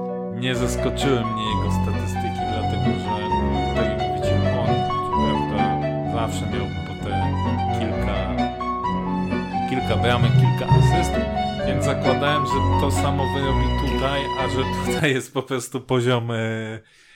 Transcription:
Already playing: B2 F#3 B3
0.08 F#4 D5
0.31 B3
0.54 B1 B2 D5
0.77 B3 E5
1.01 B3 F#4 D5 F#5
1.24 B3 C#6
1.46 F#1 F#2 F#3 B5
1.69 B3 A5
1.93 B3 F#4 D5
2.15 B3 G5
2.38 F#1 F#2 F#5
2.61 A#3 F#5
2.84 A#3 F#4 E5
3.07 A#3 A#5
3.30 C#2 C#3 A#5
3.53 A#3 F#5
3.76 A#3 F#4 E5
3.99 A#3 F#5
4.21 G1 G2 D5
4.44 B3 E5
4.66 B3 F#4 D5 F#5
4.89 B3 C#6
5.12 D2 D3 B5
5.34 B3 A5
5.58 B3 F#4 D5 G5
5.81 B3 E5
6.04 F#1 F#2 F#5
6.28 B3
6.51 D2 B3 F#4 D5
6.75 E2 B3
6.98 F#1 F#2
7.10 G5
7.21 C#3 A#3 A#5
7.33 B5
7.45 B2 A#3 F#4 C#5 A#5
7.57 G5
7.68 A#2 A#3 F#5
7.81 E5
7.91 B1 B2 D5
8.15 B3 E5
8.37 B3 F#4 D5 F#5
8.60 B3 C#6
8.84 F#1 F#2 F#3 B5
9.07 B3 A5
9.30 B3 F#4 D5
9.53 B3 G5
9.76 F#1 F#2 F#5
9.99 A#3 F#5
10.22 A#3 F#4 E5
10.44 A#3 A#5
10.67 C#2 C#3 A#5
10.90 A#3 F#5
11.13 A#3 F#4 E5
11.36 A#3 F#5
11.59 G1 G2 D5
11.82 B3 E5
12.04 B3 F#4 D5 F#5
12.27 B3 C#6
12.50 F#1 F#2 B5
12.73 C#4 A#5
12.96 C#4 F#4 E5 F#5
13.19 C#4 A#5
13.43 B1 B2 B5
13.67 B3
13.91 B3 F#4 B4
14.14 B3 C#5
14.38 F#1 F#2 F#3 D5
14.62 B3 A5
14.85 B3 F#4 B4 F#5 G5

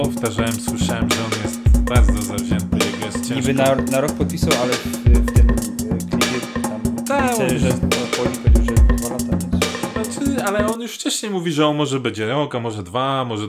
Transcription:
0.04 closed hi-hat, high conga
0.17 closed hi-hat, high bongo
0.25 closed hi-hat
0.38 cross-stick, high bongo, high conga
0.47 closed hi-hat
0.51 closed hi-hat
0.54 closed hi-hat
0.68 closed hi-hat, high bongo, high conga
0.81 low conga
0.89 closed hi-hat, high bongo
1.02 high conga, low conga
1.11 snare, closed hi-hat
1.23 high bongo
1.32 snare, closed hi-hat
1.45 high bongo, high conga
1.53 closed hi-hat
1.66 kick
1.74 closed hi-hat, high bongo, high conga
1.87 cross-stick, closed hi-hat
1.95 kick, closed hi-hat, high bongo
2.09 cross-stick, high conga
2.17 closed hi-hat
2.21 closed hi-hat
2.24 closed hi-hat
2.30 high bongo
2.38 closed hi-hat, high conga
2.51 high bongo, low conga
2.59 closed hi-hat
2.72 high conga, low conga
2.80 snare, closed hi-hat, high bongo
2.94 cross-stick
3.02 closed hi-hat, high bongo
3.15 cross-stick, high conga
3.23 closed hi-hat
3.37 high bongo
3.44 closed hi-hat, high conga
3.57 closed hi-hat, high bongo
3.66 closed hi-hat
3.78 cross-stick, high conga
3.87 closed hi-hat, high bongo
3.91 closed hi-hat
3.94 closed hi-hat
4.08 closed hi-hat, high bongo, high conga
4.21 low conga
4.30 closed hi-hat
4.42 high bongo, high conga, low conga
4.51 snare, closed hi-hat
4.63 high bongo
4.72 snare, closed hi-hat
4.85 high conga
4.93 closed hi-hat, high bongo
5.06 kick
5.14 closed hi-hat, high bongo, high conga
5.28 cross-stick, closed hi-hat
5.35 kick, closed hi-hat, high bongo
5.49 cross-stick, high conga
5.57 closed hi-hat, high bongo
5.62 closed hi-hat
5.65 closed hi-hat
5.79 closed hi-hat, high conga
5.91 high bongo, low conga
6.00 closed hi-hat
6.13 high bongo, high conga, low conga
6.21 snare, closed hi-hat
6.34 cross-stick
6.43 closed hi-hat, high bongo
6.56 cross-stick, high conga
6.64 closed hi-hat, high bongo
6.85 closed hi-hat, high conga
6.98 closed hi-hat, high bongo
7.06 closed hi-hat
7.19 cross-stick, high bongo, high conga
7.28 closed hi-hat
7.32 closed hi-hat
7.35 closed hi-hat
7.49 closed hi-hat, high bongo, high conga
7.62 low conga
7.70 closed hi-hat, high bongo
7.83 high conga, low conga
7.92 snare, closed hi-hat
8.04 high bongo
8.13 snare, closed hi-hat
8.25 high bongo, high conga
8.34 closed hi-hat
8.47 kick
8.55 closed hi-hat, high bongo, high conga
8.68 cross-stick, closed hi-hat
8.77 kick, closed hi-hat, high bongo
8.89 cross-stick, high conga
8.98 closed hi-hat
9.02 closed hi-hat
9.05 closed hi-hat
9.11 high bongo
9.19 closed hi-hat, high conga
9.32 high bongo, low conga
9.41 closed hi-hat
9.53 high conga, low conga
9.62 snare, closed hi-hat, high bongo
9.75 cross-stick
9.83 closed hi-hat, high bongo
9.96 cross-stick, high conga
10.04 closed hi-hat
10.17 high bongo
10.25 closed hi-hat, high conga
10.38 closed hi-hat, high bongo
10.47 closed hi-hat
10.59 cross-stick, high conga
10.68 closed hi-hat, high bongo
10.72 closed hi-hat

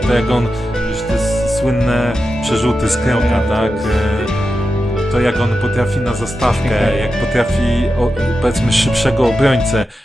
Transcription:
0.02 A1 A2 E3 A3 C#4 E4 A4
0.74 E3 A3 C#4 E4 B4
1.09 A1 A2 E3 A3 C#4 E4 C#5
1.80 A1 A3 C#4 E4
2.14 D2 D3 A3 D4 E4
2.49 A4
2.82 D3 A3 B4
2.87 D4 E4
3.20 D2 D3 A3 D4 E4
3.84 G4
3.89 D2 E4 A4
3.94 A3 D4
4.19 F#4
4.26 G1 G2 D3 E3 G3 B3 E4 G4
4.97 E3 G3 A4
5.01 B3 E4
5.32 G1 D3 E3 G3 B3 E4 B4
5.36 G2
6.06 G1 E3 G3 B3 E4
6.40 E1 E2 B2 E3 G3 D4 E4
6.80 C#5
7.11 E3 G3 D4 E4 D5
7.48 E1 E2 B2 E3 G3 D4 E4
8.17 E1 D4 E4 B4
8.21 E3 G3
8.54 A1 A2 E3 A3 C#4 E4
8.88 C#5
9.24 E3 A3 C#4 E4 E5
9.60 A1 A2 E3 A3 C#4 E4

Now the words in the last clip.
To jak on już te słynne przerzuty z No krełka, nie, to tak? jest- E, To jak on potrafi na zastawkę, jak potrafi, powiedzmy, szybszego obrońcę